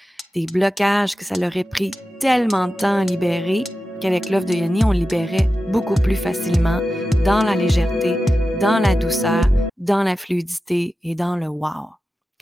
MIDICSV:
0, 0, Header, 1, 4, 480
1, 0, Start_track
1, 0, Key_signature, 3, "minor"
1, 0, Tempo, 576923
1, 162, Time_signature, 4, 2, 24, 8
1, 8069, End_track
2, 0, Start_track
2, 0, Title_t, "Ambient pad"
2, 0, Program_c, 0, 92
2, 162, Note_on_c, 0, 57, 67
2, 461, Note_on_c, 0, 64, 66
2, 506, Note_on_c, 0, 73, 86
2, 604, Note_on_c, 0, 66, 69
2, 1417, Note_on_c, 0, 76, 84
2, 3948, Note_on_c, 0, 71, 90
2, 4104, Note_off_c, 0, 73, 0
2, 8069, Note_off_c, 0, 57, 0
2, 8069, Note_off_c, 0, 64, 0
2, 8069, Note_off_c, 0, 66, 0
2, 8069, Note_off_c, 0, 71, 0
2, 8069, Note_off_c, 0, 76, 0
2, 8069, End_track
3, 0, Start_track
3, 0, Title_t, "Sub bass"
3, 0, Program_c, 1, 38
3, 7841, Note_on_c, 1, 30, 92
3, 7959, Note_off_c, 1, 30, 0
3, 8069, End_track
4, 0, Start_track
4, 0, Title_t, "Drums"
4, 161, Note_on_c, 9, 42, 48
4, 244, Note_off_c, 9, 42, 0
4, 402, Note_on_c, 9, 42, 26
4, 485, Note_off_c, 9, 42, 0
4, 642, Note_on_c, 9, 42, 46
4, 725, Note_off_c, 9, 42, 0
4, 1122, Note_on_c, 9, 42, 47
4, 1205, Note_off_c, 9, 42, 0
4, 1604, Note_on_c, 9, 42, 45
4, 1687, Note_off_c, 9, 42, 0
4, 2082, Note_on_c, 9, 42, 51
4, 2165, Note_off_c, 9, 42, 0
4, 2322, Note_on_c, 9, 42, 26
4, 2406, Note_off_c, 9, 42, 0
4, 2562, Note_on_c, 9, 42, 49
4, 2645, Note_off_c, 9, 42, 0
4, 3042, Note_on_c, 9, 42, 48
4, 3125, Note_off_c, 9, 42, 0
4, 3522, Note_on_c, 9, 42, 47
4, 3605, Note_off_c, 9, 42, 0
4, 3762, Note_on_c, 9, 42, 27
4, 3845, Note_off_c, 9, 42, 0
4, 4001, Note_on_c, 9, 36, 97
4, 4001, Note_on_c, 9, 42, 49
4, 4084, Note_off_c, 9, 36, 0
4, 4085, Note_off_c, 9, 42, 0
4, 4242, Note_on_c, 9, 42, 27
4, 4325, Note_off_c, 9, 42, 0
4, 4481, Note_on_c, 9, 36, 96
4, 4481, Note_on_c, 9, 42, 48
4, 4564, Note_off_c, 9, 36, 0
4, 4564, Note_off_c, 9, 42, 0
4, 4961, Note_on_c, 9, 36, 94
4, 4962, Note_on_c, 9, 42, 47
4, 5045, Note_off_c, 9, 36, 0
4, 5045, Note_off_c, 9, 42, 0
4, 5441, Note_on_c, 9, 36, 97
4, 5443, Note_on_c, 9, 42, 47
4, 5524, Note_off_c, 9, 36, 0
4, 5526, Note_off_c, 9, 42, 0
4, 5922, Note_on_c, 9, 36, 100
4, 5922, Note_on_c, 9, 42, 49
4, 6005, Note_off_c, 9, 36, 0
4, 6005, Note_off_c, 9, 42, 0
4, 6162, Note_on_c, 9, 42, 25
4, 6246, Note_off_c, 9, 42, 0
4, 6402, Note_on_c, 9, 36, 98
4, 6403, Note_on_c, 9, 42, 46
4, 6485, Note_off_c, 9, 36, 0
4, 6486, Note_off_c, 9, 42, 0
4, 6882, Note_on_c, 9, 36, 95
4, 6884, Note_on_c, 9, 42, 46
4, 6966, Note_off_c, 9, 36, 0
4, 6967, Note_off_c, 9, 42, 0
4, 7362, Note_on_c, 9, 36, 99
4, 7364, Note_on_c, 9, 42, 45
4, 7445, Note_off_c, 9, 36, 0
4, 7447, Note_off_c, 9, 42, 0
4, 7604, Note_on_c, 9, 42, 27
4, 7687, Note_off_c, 9, 42, 0
4, 7841, Note_on_c, 9, 36, 94
4, 7844, Note_on_c, 9, 42, 52
4, 7925, Note_off_c, 9, 36, 0
4, 7928, Note_off_c, 9, 42, 0
4, 8069, End_track
0, 0, End_of_file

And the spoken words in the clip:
des blocages que ça leur aurait pris tellement de temps à libérer qu'avec l'œuf de yoni, on libérait beaucoup plus facilement dans la légèreté, dans la douceur, dans la fluidité et dans le wow.